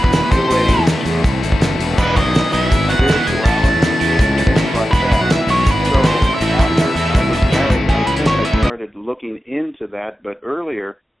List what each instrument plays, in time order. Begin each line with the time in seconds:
Already playing: string machine E3 G#3 B3 F#4, overdriven electric guitar B3 E4 G#4
0.04 fingered electric bass E1, trumpet B3, lead electric guitar B4, kick
0.13 overdriven electric guitar B3 E4 G#4, snare, open hi-hat, shaker
0.31 fingered electric bass A1, string machine C3 E3 A3 E4, overdriven electric guitar C4 E4 A4, trumpet C4, lead electric guitar C5, kick, open hi-hat, shaker
0.50 fingered electric bass A1, overdriven electric guitar C4 E4 A4, open hi-hat, shaker
0.68 overdriven electric guitar E4 A4, kick, open hi-hat, shaker
0.78 fingered electric bass E2
0.86 overdriven electric guitar C4 E4 A4, snare, open hi-hat, shaker
1.05 fingered electric bass E2, open hi-hat, shaker
1.23 fingered electric bass C2, overdriven electric guitar C4 E4 A4, kick, open hi-hat, shaker
1.41 fingered electric bass G#1, overdriven electric guitar E4 A4, open hi-hat, shaker
1.52 kick
1.60 fingered electric bass F#1, overdriven electric guitar C4 E4 A4, snare, open hi-hat, shaker
1.79 fingered electric bass E1, overdriven electric guitar E4 A4, open hi-hat, shaker
1.97 fingered electric bass E1, distorted electric guitar E3 G#3 B3 E4, string machine G#3 B3 F#4, overdriven electric guitar B3 E4 G#4, trumpet B3, lead electric guitar B4, kick, crash, shaker
2.16 trumpet D#4, overdriven electric guitar E4 G#4, lead electric guitar D#5, muted distorted electric guitar stroke, kick, open hi-hat, shaker
2.25 fingered electric bass B1
2.34 overdriven electric guitar B3 E4 G#4, muted distorted electric guitar stroke, snare, open hi-hat, shaker
2.52 fingered electric bass B1, distorted electric guitar E3 G#3 B3 E4, trumpet E4, lead electric guitar E5, open hi-hat, shaker
2.71 fingered electric bass G#1, overdriven electric guitar B3 E4 G#4, muted distorted electric guitar stroke, kick, open hi-hat, shaker
2.88 trumpet F#4, overdriven electric guitar G#4, lead electric guitar F#5, muted distorted electric guitar stroke, open hi-hat, shaker
2.92 overdriven electric guitar E4
2.99 fingered electric bass E1, kick
3.08 distorted electric guitar E3 G#3 B3 E4, overdriven electric guitar B3 E4 G#4, snare, open hi-hat, shaker
3.25 fingered electric bass E1, overdriven electric guitar E4 G#4, trumpet G#4, lead electric guitar G#5, muted distorted electric guitar stroke, open hi-hat, shaker
3.43 fingered electric bass A1, string machine C#3 A3 E4, distorted electric guitar E3 A3, overdriven electric guitar C#4 E4, trumpet A4, lead electric guitar A5, kick, open hi-hat, shaker
3.47 distorted electric guitar C#4 E4, overdriven electric guitar A4
3.63 overdriven electric guitar E4 A4, muted distorted electric guitar stroke, kick, open hi-hat, shaker
3.73 fingered electric bass E2
3.82 overdriven electric guitar C#4 E4 A4, muted distorted electric guitar stroke, snare, open hi-hat, shaker
4.00 fingered electric bass E2, distorted electric guitar E3 A3 C#4 E4, open hi-hat, shaker
4.19 fingered electric bass C#2, overdriven electric guitar C#4 E4 A4, muted distorted electric guitar stroke, kick, open hi-hat, shaker
4.37 overdriven electric guitar E4 A4, muted distorted electric guitar stroke, open hi-hat, shaker
4.47 fingered electric bass A1, kick
4.56 distorted electric guitar E3 A3 C#4 E4, overdriven electric guitar C#4 E4 A4, snare, open hi-hat, shaker
4.74 fingered electric bass A1, overdriven electric guitar E4 A4, muted distorted electric guitar stroke, open hi-hat, shaker
4.91 fingered electric bass E1, string machine E3 G#3 F#4, distorted electric guitar E3 G#3 B3 E4, overdriven electric guitar B3 E4 G#4, trumpet B3, lead electric guitar B4, kick, open hi-hat, shaker
5.11 overdriven electric guitar E4 G#4, muted distorted electric guitar stroke, kick, open hi-hat, shaker
5.19 fingered electric bass B1, trumpet F#4, lead electric guitar F#5
5.30 overdriven electric guitar B3 E4 G#4, trumpet E4, lead electric guitar E5, muted distorted electric guitar stroke, snare, open hi-hat, shaker
5.47 fingered electric bass B1, distorted electric guitar E3 G#3 B3 E4, trumpet C#4, lead electric guitar C#5, open hi-hat, shaker
5.66 fingered electric bass G#1, overdriven electric guitar B3 E4 G#4, trumpet B3, muted distorted electric guitar stroke, kick, open hi-hat, shaker
5.71 lead electric guitar B4
5.84 overdriven electric guitar E4 G#4, muted distorted electric guitar stroke, open hi-hat, shaker
5.94 fingered electric bass G#1, trumpet B3, lead electric guitar B4, kick
6.03 distorted electric guitar E3 G#3 B3 E4, overdriven electric guitar B3 E4 G#4, trumpet C4, snare, open hi-hat, shaker
6.07 lead electric guitar C5
6.21 fingered electric bass A1, string machine C3 A3 E4, overdriven electric guitar C4 E4 A4, muted distorted electric guitar stroke, kick, open hi-hat, shaker
6.32 trumpet E4, lead electric guitar E5
6.39 fingered electric bass A1, distorted electric guitar E3 A3 C4 E4, overdriven electric guitar C4 E4 A4, trumpet E4, open hi-hat, shaker
6.43 lead electric guitar E5
6.59 overdriven electric guitar E4 A4, muted distorted electric guitar stroke, kick, open hi-hat, shaker
6.68 fingered electric bass E2
6.77 overdriven electric guitar C4 E4 A4, muted distorted electric guitar stroke, snare, open hi-hat, shaker
6.95 fingered electric bass E2, distorted electric guitar E3 A3 C4 E4, open hi-hat, shaker
7.14 fingered electric bass C2, overdriven electric guitar C4 E4 A4, muted distorted electric guitar stroke, kick, open hi-hat, shaker
7.32 fingered electric bass E1, overdriven electric guitar E4 A4, muted distorted electric guitar stroke, open hi-hat, shaker
7.42 kick
7.50 fingered electric bass F#1, distorted electric guitar E3 A3 C4 E4, overdriven electric guitar C4 E4 A4, snare, shaker
7.69 fingered electric bass G#1, overdriven electric guitar E4 A4, muted distorted electric guitar stroke, floor tom, shaker
7.88 fingered electric bass A1, distorted electric guitar A2 E3 A3 C#4, overdriven electric guitar E3 A3 C#4, lead electric guitar G#4, kick, closed hi-hat
7.92 distorted electric guitar E4
8.07 fingered electric bass C#2, lead electric guitar B4, closed hi-hat
8.16 closed hi-hat
8.25 fingered electric bass G#1, lead electric guitar C#5, snare, closed hi-hat
8.44 overdriven electric guitar E3 A3 C#4, lead electric guitar E5, closed hi-hat
8.53 fingered electric bass A2, kick
8.62 fingered electric bass C#2, distorted electric guitar C#3 E3 G#3 C#4 E4, overdriven electric guitar E3 G#3 C#4, lead electric guitar D#5, kick, closed hi-hat